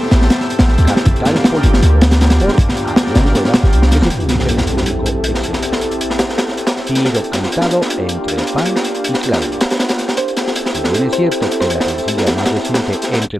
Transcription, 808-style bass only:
0, 0, Header, 1, 2, 480
1, 0, Start_track
1, 0, Tempo, 379747
1, 1346, Time_signature, 4, 2, 24, 8
1, 16796, End_track
2, 0, Start_track
2, 0, Title_t, "808-style bass"
2, 0, Program_c, 0, 38
2, 146, Note_on_c, 0, 33, 96
2, 363, Note_off_c, 0, 33, 0
2, 749, Note_on_c, 0, 33, 100
2, 964, Note_off_c, 0, 33, 0
2, 989, Note_on_c, 0, 38, 93
2, 1094, Note_off_c, 0, 38, 0
2, 1340, Note_on_c, 0, 31, 96
2, 1454, Note_off_c, 0, 31, 0
2, 2065, Note_on_c, 0, 31, 94
2, 2282, Note_off_c, 0, 31, 0
2, 2304, Note_on_c, 0, 38, 103
2, 3026, Note_on_c, 0, 26, 99
2, 3045, Note_off_c, 0, 38, 0
2, 3137, Note_off_c, 0, 26, 0
2, 3260, Note_on_c, 0, 31, 98
2, 3374, Note_off_c, 0, 31, 0
2, 3986, Note_on_c, 0, 31, 96
2, 4203, Note_off_c, 0, 31, 0
2, 4588, Note_on_c, 0, 31, 102
2, 4706, Note_on_c, 0, 36, 107
2, 4725, Note_off_c, 0, 31, 0
2, 4946, Note_on_c, 0, 38, 87
2, 4964, Note_off_c, 0, 36, 0
2, 5070, Note_on_c, 0, 26, 89
2, 5089, Note_off_c, 0, 38, 0
2, 5175, Note_off_c, 0, 26, 0
2, 16796, End_track
0, 0, End_of_file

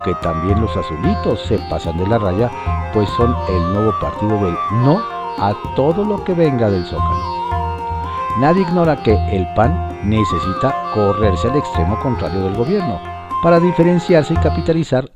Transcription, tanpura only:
0, 0, Header, 1, 2, 480
1, 0, Start_track
1, 0, Tempo, 544959
1, 440, Time_signature, 4, 2, 24, 8
1, 3318, Tempo, 536673
1, 6678, Tempo, 529101
1, 9558, Tempo, 520833
1, 13367, End_track
2, 0, Start_track
2, 0, Title_t, "Tanpura"
2, 0, Program_c, 0, 104
2, 0, Note_on_c, 0, 41, 61
2, 0, Note_on_c, 0, 53, 60
2, 82, Note_on_c, 0, 48, 55
2, 449, Note_off_c, 0, 48, 0
2, 449, Note_on_c, 0, 48, 63
2, 856, Note_off_c, 0, 53, 0
2, 856, Note_on_c, 0, 53, 67
2, 1275, Note_off_c, 0, 53, 0
2, 1275, Note_on_c, 0, 53, 67
2, 1700, Note_off_c, 0, 41, 0
2, 1703, Note_on_c, 0, 41, 71
2, 2121, Note_off_c, 0, 48, 0
2, 2121, Note_on_c, 0, 48, 67
2, 2530, Note_off_c, 0, 53, 0
2, 2530, Note_on_c, 0, 53, 67
2, 2937, Note_off_c, 0, 53, 0
2, 2937, Note_on_c, 0, 53, 67
2, 3343, Note_off_c, 0, 41, 0
2, 3347, Note_on_c, 0, 41, 65
2, 3769, Note_off_c, 0, 48, 0
2, 3772, Note_on_c, 0, 48, 69
2, 4186, Note_off_c, 0, 53, 0
2, 4186, Note_on_c, 0, 53, 68
2, 4618, Note_off_c, 0, 53, 0
2, 4618, Note_on_c, 0, 53, 66
2, 5032, Note_off_c, 0, 41, 0
2, 5035, Note_on_c, 0, 41, 70
2, 5456, Note_off_c, 0, 48, 0
2, 5460, Note_on_c, 0, 48, 63
2, 5874, Note_off_c, 0, 53, 0
2, 5874, Note_on_c, 0, 53, 73
2, 6273, Note_off_c, 0, 53, 0
2, 6273, Note_on_c, 0, 53, 75
2, 6693, Note_off_c, 0, 41, 0
2, 6696, Note_on_c, 0, 41, 62
2, 7108, Note_off_c, 0, 48, 0
2, 7111, Note_on_c, 0, 48, 64
2, 7525, Note_off_c, 0, 53, 0
2, 7525, Note_on_c, 0, 53, 63
2, 7945, Note_off_c, 0, 53, 0
2, 7945, Note_on_c, 0, 53, 62
2, 8351, Note_off_c, 0, 41, 0
2, 8355, Note_on_c, 0, 41, 65
2, 8770, Note_off_c, 0, 48, 0
2, 8773, Note_on_c, 0, 48, 67
2, 9183, Note_off_c, 0, 53, 0
2, 9183, Note_on_c, 0, 53, 63
2, 9613, Note_off_c, 0, 53, 0
2, 9613, Note_on_c, 0, 53, 68
2, 10016, Note_off_c, 0, 41, 0
2, 10020, Note_on_c, 0, 41, 64
2, 10426, Note_off_c, 0, 48, 0
2, 10429, Note_on_c, 0, 48, 61
2, 10852, Note_off_c, 0, 53, 0
2, 10852, Note_on_c, 0, 53, 73
2, 11272, Note_off_c, 0, 53, 0
2, 11272, Note_on_c, 0, 53, 71
2, 11683, Note_off_c, 0, 41, 0
2, 11687, Note_on_c, 0, 41, 68
2, 12100, Note_off_c, 0, 48, 0
2, 12104, Note_on_c, 0, 48, 67
2, 12530, Note_off_c, 0, 53, 0
2, 12530, Note_on_c, 0, 53, 69
2, 12941, Note_off_c, 0, 53, 0
2, 12941, Note_on_c, 0, 53, 70
2, 13349, Note_off_c, 0, 41, 0
2, 13367, Note_off_c, 0, 48, 0
2, 13367, Note_off_c, 0, 53, 0
2, 13367, End_track
0, 0, End_of_file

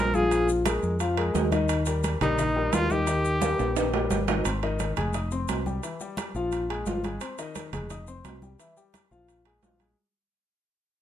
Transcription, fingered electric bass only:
0, 0, Header, 1, 2, 480
1, 0, Start_track
1, 0, Key_signature, -3, "major"
1, 0, Tempo, 345026
1, 433, Time_signature, 4, 2, 24, 8
1, 15323, End_track
2, 0, Start_track
2, 0, Title_t, "Fingered electric bass"
2, 0, Program_c, 0, 33
2, 0, Note_on_c, 0, 34, 93
2, 1072, Note_off_c, 0, 34, 0
2, 1154, Note_on_c, 0, 41, 80
2, 1823, Note_off_c, 0, 41, 0
2, 1874, Note_on_c, 0, 39, 89
2, 2994, Note_off_c, 0, 39, 0
2, 3073, Note_on_c, 0, 34, 86
2, 3742, Note_off_c, 0, 34, 0
2, 3801, Note_on_c, 0, 39, 79
2, 4917, Note_off_c, 0, 39, 0
2, 5002, Note_on_c, 0, 34, 92
2, 5667, Note_off_c, 0, 34, 0
2, 5713, Note_on_c, 0, 32, 90
2, 6136, Note_off_c, 0, 32, 0
2, 6194, Note_on_c, 0, 32, 99
2, 6863, Note_off_c, 0, 32, 0
2, 6914, Note_on_c, 0, 29, 97
2, 7582, Note_off_c, 0, 29, 0
2, 7632, Note_on_c, 0, 36, 84
2, 8056, Note_off_c, 0, 36, 0
2, 8826, Note_on_c, 0, 34, 87
2, 9498, Note_off_c, 0, 34, 0
2, 9546, Note_on_c, 0, 32, 92
2, 9973, Note_off_c, 0, 32, 0
2, 10749, Note_on_c, 0, 29, 94
2, 11421, Note_off_c, 0, 29, 0
2, 11467, Note_on_c, 0, 36, 85
2, 11894, Note_off_c, 0, 36, 0
2, 12673, Note_on_c, 0, 34, 87
2, 13344, Note_off_c, 0, 34, 0
2, 13392, Note_on_c, 0, 34, 93
2, 13818, Note_off_c, 0, 34, 0
2, 15323, End_track
0, 0, End_of_file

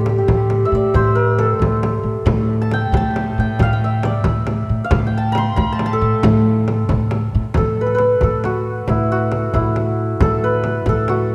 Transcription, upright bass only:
0, 0, Header, 1, 2, 480
1, 0, Start_track
1, 0, Tempo, 441176
1, 1028, Time_signature, 6, 3, 24, 8
1, 12347, End_track
2, 0, Start_track
2, 0, Title_t, "Upright bass"
2, 0, Program_c, 0, 32
2, 0, Note_on_c, 0, 45, 110
2, 207, Note_off_c, 0, 45, 0
2, 304, Note_on_c, 0, 45, 89
2, 722, Note_off_c, 0, 45, 0
2, 783, Note_on_c, 0, 45, 73
2, 889, Note_off_c, 0, 45, 0
2, 1028, Note_on_c, 0, 45, 104
2, 1653, Note_off_c, 0, 45, 0
2, 1732, Note_on_c, 0, 45, 79
2, 2156, Note_off_c, 0, 45, 0
2, 2213, Note_on_c, 0, 45, 78
2, 2324, Note_off_c, 0, 45, 0
2, 2455, Note_on_c, 0, 45, 108
2, 3086, Note_off_c, 0, 45, 0
2, 3179, Note_on_c, 0, 45, 85
2, 3600, Note_off_c, 0, 45, 0
2, 3676, Note_on_c, 0, 45, 80
2, 3778, Note_off_c, 0, 45, 0
2, 3915, Note_on_c, 0, 45, 109
2, 4538, Note_off_c, 0, 45, 0
2, 4625, Note_on_c, 0, 45, 94
2, 5044, Note_off_c, 0, 45, 0
2, 5108, Note_on_c, 0, 45, 79
2, 5213, Note_off_c, 0, 45, 0
2, 5344, Note_on_c, 0, 45, 112
2, 5971, Note_off_c, 0, 45, 0
2, 6067, Note_on_c, 0, 45, 81
2, 6485, Note_off_c, 0, 45, 0
2, 6543, Note_on_c, 0, 45, 86
2, 6651, Note_off_c, 0, 45, 0
2, 6790, Note_on_c, 0, 45, 121
2, 7414, Note_off_c, 0, 45, 0
2, 7520, Note_on_c, 0, 45, 87
2, 7932, Note_off_c, 0, 45, 0
2, 7992, Note_on_c, 0, 45, 90
2, 8096, Note_off_c, 0, 45, 0
2, 8234, Note_on_c, 0, 45, 81
2, 8856, Note_off_c, 0, 45, 0
2, 8950, Note_on_c, 0, 45, 72
2, 9573, Note_off_c, 0, 45, 0
2, 9666, Note_on_c, 0, 45, 86
2, 10291, Note_off_c, 0, 45, 0
2, 10397, Note_on_c, 0, 45, 85
2, 11017, Note_off_c, 0, 45, 0
2, 11103, Note_on_c, 0, 45, 93
2, 11728, Note_off_c, 0, 45, 0
2, 11821, Note_on_c, 0, 45, 89
2, 12347, Note_off_c, 0, 45, 0
2, 12347, End_track
0, 0, End_of_file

